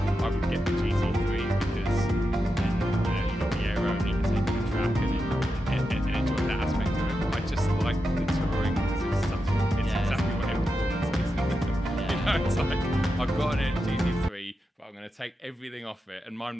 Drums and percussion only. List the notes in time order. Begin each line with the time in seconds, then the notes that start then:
0.07 shaker
0.19 kick, closed hi-hat, shaker
0.32 shaker
0.43 open hi-hat, shaker
0.55 shaker
0.66 kick, snare, clap, closed hi-hat, shaker
0.79 shaker
0.91 open hi-hat, shaker
1.03 shaker
1.14 kick, closed hi-hat, shaker
1.27 shaker
1.38 open hi-hat, shaker
1.50 shaker
1.61 kick, snare, clap, closed hi-hat, shaker
1.74 shaker
1.86 open hi-hat, shaker
1.98 shaker
2.09 kick, closed hi-hat, shaker
2.22 shaker
2.33 open hi-hat, shaker
2.46 shaker
2.57 kick, snare, clap, closed hi-hat, shaker
2.69 shaker
2.81 open hi-hat, shaker
2.93 shaker
3.05 kick, closed hi-hat, shaker
3.17 shaker
3.28 open hi-hat, shaker
3.40 shaker
3.51 kick, snare, clap, closed hi-hat, shaker
3.64 shaker
3.76 open hi-hat, shaker
3.88 shaker
4.00 kick, closed hi-hat, shaker
4.12 shaker
4.24 open hi-hat, shaker
4.36 shaker
4.47 kick, snare, clap, closed hi-hat, shaker
4.60 shaker
4.71 open hi-hat, shaker
4.84 shaker
4.95 kick, closed hi-hat, shaker
5.07 shaker
5.19 open hi-hat, shaker
5.31 shaker
5.42 kick, snare, clap, closed hi-hat, shaker
5.55 shaker
5.66 open hi-hat, shaker
5.78 shaker
5.90 kick, closed hi-hat, shaker
6.03 shaker
6.14 open hi-hat, shaker
6.26 shaker
6.38 kick, snare, clap, closed hi-hat, shaker
6.50 shaker
6.62 open hi-hat, shaker
6.74 shaker
6.86 kick, closed hi-hat, shaker
6.98 shaker
7.09 open hi-hat, shaker
7.22 shaker
7.32 kick, snare, clap, closed hi-hat, shaker
7.45 shaker
7.57 open hi-hat, shaker
7.69 shaker
7.81 kick, closed hi-hat, shaker
7.93 shaker
8.05 open hi-hat, shaker
8.17 shaker
8.28 kick, snare, clap, closed hi-hat, shaker
8.41 shaker
8.52 open hi-hat, shaker
8.64 shaker
8.76 kick, closed hi-hat, shaker
8.88 shaker
9.00 open hi-hat, shaker
9.12 shaker
9.23 kick, snare, clap, closed hi-hat, shaker
9.35 shaker
9.47 open hi-hat, shaker
9.59 shaker
9.71 kick, closed hi-hat, shaker
9.83 shaker
9.95 open hi-hat, shaker
10.07 shaker
10.18 kick, snare, clap, closed hi-hat, shaker
10.31 shaker
10.42 open hi-hat, shaker
10.55 shaker
10.66 kick, closed hi-hat, shaker
10.78 shaker
10.90 open hi-hat, shaker
11.03 shaker
11.13 kick, snare, clap, closed hi-hat, shaker
11.26 shaker
11.38 open hi-hat, shaker
11.50 shaker
11.62 kick, closed hi-hat, shaker
11.74 shaker
11.86 open hi-hat, shaker
11.98 shaker
12.09 kick, snare, clap, closed hi-hat, shaker
12.21 shaker
12.33 open hi-hat, shaker
12.45 shaker
12.57 kick, closed hi-hat, shaker
12.69 shaker
12.81 open hi-hat, shaker
12.93 shaker
13.04 kick, snare, clap, closed hi-hat, shaker
13.16 shaker
13.28 open hi-hat, shaker
13.40 shaker
13.52 kick, closed hi-hat, shaker
13.64 shaker
13.76 open hi-hat, shaker
13.88 shaker
13.99 kick, snare, clap, closed hi-hat, shaker
14.12 shaker
14.23 open hi-hat, shaker